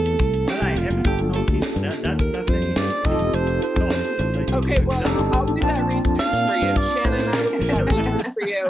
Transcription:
Already playing: E2 A3 C4 E4 G4 A4
0.06 closed hi-hat
0.19 C2, kick, closed hi-hat, tambourine
0.34 closed hi-hat
0.48 G4, snare, tambourine
0.62 C2, closed hi-hat
0.76 F1 F4, closed hi-hat, tambourine
0.90 F#1, closed hi-hat
1.04 G1 A#3 D4 F4 G4 A4, kick, closed hi-hat, tambourine
1.18 closed hi-hat
1.33 A4, closed hi-hat, tambourine
1.48 D2, kick, closed hi-hat
1.61 muted fretless electric bass stroke, snare, tambourine
1.76 G2, closed hi-hat
1.91 snare, closed hi-hat, tambourine
2.05 D#2, closed hi-hat
2.19 A#4, kick, closed hi-hat, tambourine
2.34 closed hi-hat
2.47 F2 C5, kick, closed hi-hat, tambourine
2.62 closed hi-hat
2.76 G2 D5, snare, tambourine
2.90 closed hi-hat
3.04 F1 C4 D#4 F4 G4 A4 D#5, kick, closed hi-hat, tambourine
3.19 E1, closed hi-hat
3.33 F1 C5, closed hi-hat
3.47 closed hi-hat
3.61 C5, closed hi-hat, tambourine
3.76 F2, kick, closed hi-hat
3.90 snare, tambourine
4.05 closed hi-hat
4.19 A1, closed hi-hat, tambourine
4.34 closed hi-hat
4.48 C2, closed hi-hat, tambourine
4.62 closed hi-hat
4.76 F1, kick, closed hi-hat, tambourine
4.90 snare, closed hi-hat
5.05 F1 C4 D4 D#4 G4 A4, snare, tambourine
5.19 G1, closed hi-hat
5.33 G#1, kick, closed hi-hat, tambourine
5.48 A1, closed hi-hat
5.61 A#1 A#3 C4 D4 F4 A5, kick, closed hi-hat
5.75 closed hi-hat
5.90 closed hi-hat, tambourine
6.05 F2, kick, closed hi-hat
6.18 F5, muted fretless electric bass stroke, snare, tambourine
6.33 A#2, closed hi-hat
6.47 open hi-hat
6.62 G2, closed hi-hat
6.76 D5, kick, closed hi-hat, tambourine
6.91 closed hi-hat
7.04 A2 C5, kick, closed hi-hat, tambourine
7.19 snare, closed hi-hat
7.33 A#2 A#4, snare, tambourine
7.47 closed hi-hat
7.61 A#1, open hi-hat, tambourine
7.75 G#1, closed hi-hat
7.89 A1 A3 C4 E4 G4 A4, kick, closed hi-hat
8.04 closed hi-hat
8.18 tambourine

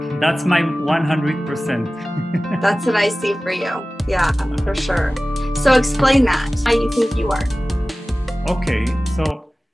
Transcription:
Already playing: A3 C4 D5
0.10 D3
0.29 D3
0.49 D5
0.88 F3
1.07 F3
1.27 A3
1.46 F3
1.66 F3
1.85 F3
2.05 F5
2.44 C4
2.63 C4
2.83 E4
3.02 C4
3.22 C4
3.41 C4
3.61 E5
4.00 D1 D3, kick, closed hi-hat
4.19 D3, closed hi-hat
4.24 closed hi-hat
4.29 A1, kick, closed hi-hat
4.34 closed hi-hat
4.39 A3, closed hi-hat
4.58 D1 D3, kick, closed hi-hat
4.78 D3, snare, closed hi-hat
4.97 D1 D3, kick, closed hi-hat
5.16 D5, cross-stick, closed hi-hat
5.36 closed hi-hat
5.55 D3, closed hi-hat
5.75 D3, closed hi-hat
5.94 A3, closed hi-hat
6.14 D1 D3, kick, closed hi-hat
6.33 D3, snare, closed hi-hat
6.40 E1, closed hi-hat
6.46 closed hi-hat
6.53 D1 D3, kick, closed hi-hat
6.72 D5, closed hi-hat
6.82 F1
6.92 open hi-hat
7.02 cross-stick, snare
7.11 F1 F3, kick, closed hi-hat
7.31 F3, closed hi-hat
7.36 closed hi-hat
7.41 F1, kick, closed hi-hat
7.45 closed hi-hat
7.50 A3, closed hi-hat
7.70 F1 F3, kick, closed hi-hat
7.89 F3, snare, closed hi-hat
8.09 F1 F3, kick, closed hi-hat
8.28 F5, cross-stick, closed hi-hat
8.48 closed hi-hat
8.67 C2 C4, closed hi-hat
8.87 C4, closed hi-hat
9.06 E4, closed hi-hat
9.26 C2 C4, kick, cross-stick, closed hi-hat

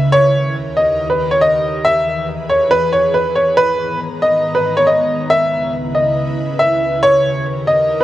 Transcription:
Already playing: C#2 C#3 E4 B4
0.12 D#2 D#3 G4 A#4 C#5
0.77 D#5
1.10 B4
1.31 C#5
1.41 D#5
1.84 E2 E3 G#4 B4 E5
2.49 C#5
2.71 B4
2.92 C#5
3.14 B4
3.36 C#5
3.57 G#2 D#3 B3 B4 A#5
4.22 D#5
4.55 B4
4.77 C#5
4.87 D#5
5.30 C#2 C#3 E4 B4 E5
5.95 D#5
6.59 E5
7.02 D#2 D#3 G4 A#4 C#5
7.67 D#5
8.00 B4

